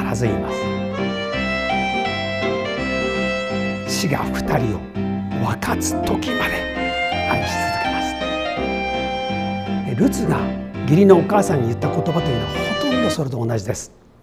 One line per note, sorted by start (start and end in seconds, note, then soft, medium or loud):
0.00 0.46 C2 medium
0.00 0.11 C3 medium
0.00 0.11 G3 medium
0.00 0.11 A#3 medium
0.00 0.11 E4 medium
0.00 0.11 G4 medium
0.24 0.36 C3 medium
0.24 0.36 G3 medium
0.24 0.80 A#3 medium
0.24 0.37 A#3 medium
0.24 0.80 C4 medium
0.24 0.37 E4 medium
0.24 0.80 E4 medium
0.24 0.37 G4 medium
0.24 0.80 G4 medium
0.48 0.89 G4 medium
0.48 0.89 C5 medium
0.61 1.19 G1 medium
0.61 0.83 C3 medium
0.61 0.83 G3 medium
0.61 0.84 A#3 medium
0.61 0.84 E4 medium
0.61 0.84 G4 medium
0.92 0.98 A4 medium
0.92 0.99 C#5 medium
0.97 1.09 C3 medium
0.97 1.09 G3 medium
0.97 1.09 A#3 medium
0.97 1.09 E4 medium
0.97 1.09 G4 medium
0.97 1.35 A#4 medium
0.97 1.34 D5 medium
1.33 1.91 C2 medium
1.33 1.55 C3 medium
1.33 1.55 G3 medium
1.33 1.56 A#3 medium
1.33 1.56 E4 medium
1.33 1.56 G4 medium
1.33 1.69 C5 medium
1.33 1.71 E5 loud
1.69 1.81 C3 medium
1.69 1.81 G3 medium
1.69 1.82 A#3 medium
1.69 1.82 E4 medium
1.69 1.82 G4 medium
1.69 2.06 C5 medium
1.69 2.06 G5 loud
1.93 2.04 A#3 medium
1.93 2.04 C4 medium
1.93 2.04 E4 medium
1.93 2.04 G4 medium
2.04 2.63 G1 medium
2.04 2.28 C3 medium
2.04 2.28 G3 medium
2.04 2.28 A#3 medium
2.04 2.28 E4 medium
2.04 2.28 G4 medium
2.04 2.43 C5 medium
2.04 2.43 E5 medium
2.41 2.53 C3 medium
2.41 2.54 G3 medium
2.41 2.96 A#3 medium
2.41 2.54 A#3 medium
2.41 2.97 C4 medium
2.41 2.97 E4 medium
2.41 2.54 E4 medium
2.41 2.68 G4 medium
2.41 2.54 G4 medium
2.41 2.97 G4 medium
2.41 2.67 C5 medium
2.65 2.78 A#4 medium
2.65 2.77 D5 medium
2.77 3.35 C2 medium
2.77 3.00 C3 medium
2.77 3.00 G3 medium
2.77 3.00 A#3 medium
2.77 3.00 E4 medium
2.77 3.00 G4 medium
2.77 4.19 C5 medium
2.77 4.18 E5 loud
3.01 3.12 A#3 medium
3.01 3.12 C4 medium
3.01 3.13 E4 medium
3.01 3.13 G4 medium
3.14 3.26 C3 medium
3.14 3.26 G3 medium
3.14 3.26 A#3 medium
3.14 3.26 E4 medium
3.14 3.26 G4 medium
3.50 4.08 G1 medium
3.50 3.72 C3 medium
3.50 3.72 G3 medium
3.50 3.72 A#3 medium
3.50 3.72 E4 medium
3.50 3.72 G4 medium
3.86 3.98 C3 medium
3.86 3.98 G3 medium
3.86 3.98 A#3 medium
3.86 3.98 E4 medium
3.86 3.98 G4 medium
4.22 4.80 C2 medium
4.22 4.44 C3 medium
4.22 4.44 G3 medium
4.22 4.44 A#3 medium
4.22 4.45 E4 medium
4.22 4.45 G4 medium
4.45 4.57 A#3 medium
4.45 4.57 C4 medium
4.45 4.57 E4 medium
4.45 4.57 G4 medium
4.58 4.70 C3 medium
4.58 4.70 G3 medium
4.58 4.70 A#3 medium
4.58 4.71 E4 medium
4.58 4.71 G4 medium
4.95 5.53 G1 medium
4.95 5.17 C3 medium
4.95 5.17 G3 medium
4.95 5.17 A#3 medium
4.95 5.17 E4 medium
4.95 5.17 G4 medium
5.31 5.42 C3 medium
5.31 5.43 G3 medium
5.31 5.43 A#3 medium
5.31 5.43 E4 medium
5.31 5.43 G4 medium
5.67 6.25 F2 medium
5.67 5.89 F3 medium
5.67 5.90 C4 medium
5.67 5.90 D#4 medium
5.67 5.90 A4 medium
5.90 6.01 A3 medium
5.90 6.02 C4 medium
5.90 6.02 D#4 medium
5.90 6.02 F4 medium
6.03 6.15 F3 medium
6.03 6.15 C4 medium
6.03 6.15 D#4 medium
6.03 6.15 A4 medium
6.27 6.72 C5 medium
6.27 6.72 D#5 medium
6.39 6.97 C2 medium
6.39 6.62 F3 medium
6.39 6.62 C4 medium
6.39 6.62 D#4 medium
6.39 6.62 A4 medium
6.76 6.87 F3 medium
6.76 6.87 C4 medium
6.76 6.87 D#4 medium
6.76 6.88 A4 medium
6.76 7.14 C5 medium
6.76 7.13 F5 loud
7.11 7.70 F2 medium
7.11 7.34 F3 medium
7.11 8.12 A3 medium
7.11 8.13 C4 medium
7.11 7.34 C4 medium
7.11 8.13 D#4 soft
7.11 7.34 D#4 medium
7.11 8.13 F4 medium
7.11 7.35 A4 medium
7.11 7.43 D#5 medium
7.11 7.41 G5 loud
7.42 7.50 D#5 medium
7.42 7.50 G#5 medium
7.48 7.60 F3 medium
7.48 7.60 C4 medium
7.48 7.60 D#4 medium
7.48 7.60 A4 medium
7.48 7.87 F5 medium
7.48 7.86 A5 loud
7.84 8.42 C2 medium
7.84 8.06 F3 medium
7.84 8.06 C4 medium
7.84 8.07 D#4 medium
7.84 8.07 A4 medium
7.84 8.23 D#5 medium
7.84 8.22 G5 loud
8.20 8.32 F3 medium
8.20 8.32 C4 medium
8.20 8.32 D#4 medium
8.20 8.32 A4 medium
8.20 8.46 C5 medium
8.20 8.47 D#5 loud
8.45 8.56 D5 medium
8.45 8.57 F5 medium
8.56 9.14 C2 loud
8.56 8.79 C3 medium
8.56 8.79 G3 medium
8.56 9.57 A#3 medium
8.56 8.79 A#3 medium
8.56 9.57 C4 soft
8.56 9.58 E4 medium
8.56 8.79 E4 medium
8.56 9.58 G4 medium
8.56 8.79 G4 medium
8.56 9.97 C5 medium
8.56 9.98 G5 loud
8.93 9.05 C3 medium
8.93 9.05 G3 medium
8.93 9.05 A#3 medium
8.93 9.05 E4 medium
8.93 9.05 G4 medium
9.29 9.87 G1 medium
9.29 9.51 C3 medium
9.29 9.51 G3 medium
9.29 9.51 A#3 medium
9.29 9.51 E4 medium
9.29 9.52 G4 medium
9.66 9.77 C3 medium
9.66 9.77 G3 medium
9.66 9.77 A#3 medium
9.66 9.77 E4 medium
9.66 9.78 G4 medium
10.02 10.59 C2 medium
10.02 10.24 C3 medium
10.02 10.24 G3 medium
10.02 10.24 A#3 medium
10.02 10.24 E4 medium
10.02 10.24 G4 medium
10.24 10.36 A#3 medium
10.24 10.36 C4 medium
10.24 10.36 E4 medium
10.24 10.36 G4 medium
10.37 10.49 C3 medium
10.37 10.49 G3 medium
10.37 10.49 A#3 medium
10.37 10.50 E4 medium
10.37 10.50 G4 medium
10.74 11.31 G1 medium
10.74 10.96 C3 medium
10.74 10.96 G3 medium
10.74 10.96 A#3 medium
10.74 10.96 E4 medium
10.74 10.96 G4 medium
11.10 11.22 C3 medium
11.10 11.22 G3 medium
11.10 11.22 A#3 medium
11.10 11.22 E4 medium
11.10 11.22 G4 medium
11.33 11.44 B3 medium
11.33 11.44 D4 medium
11.33 11.45 F4 medium
11.33 11.45 G4 medium
11.46 12.04 G1 medium
11.46 11.68 D3 medium
11.46 11.69 F3 medium
11.46 11.69 B3 medium
11.46 11.69 D4 medium
11.46 11.69 G4 medium
11.82 11.94 D3 medium
11.82 11.94 F3 medium
11.82 12.37 B3 medium
11.82 11.94 B3 medium
11.82 12.37 D4 medium
11.82 11.94 D4 medium
11.82 12.37 F4 medium
11.82 11.94 G4 medium
11.82 12.38 G4 medium
12.06 12.55 G4 medium
12.06 12.56 B4 medium
12.19 12.77 D2 medium
12.19 12.41 D3 medium
12.19 12.41 F3 medium
12.19 12.41 B3 medium
12.19 12.41 D4 medium
12.19 12.41 G4 medium
12.54 12.67 D3 medium
12.54 12.67 F3 medium
12.54 12.67 B3 medium
12.54 12.67 D4 medium
12.54 12.93 G4 medium
12.54 12.67 G4 medium
12.54 12.93 D5 loud
12.91 13.16 F1 medium
12.91 13.14 F3 medium
12.91 13.14 C4 medium
12.91 13.14 D#4 medium
12.91 13.14 A4 medium
12.91 13.16 C5 medium
12.91 13.16 D#5 loud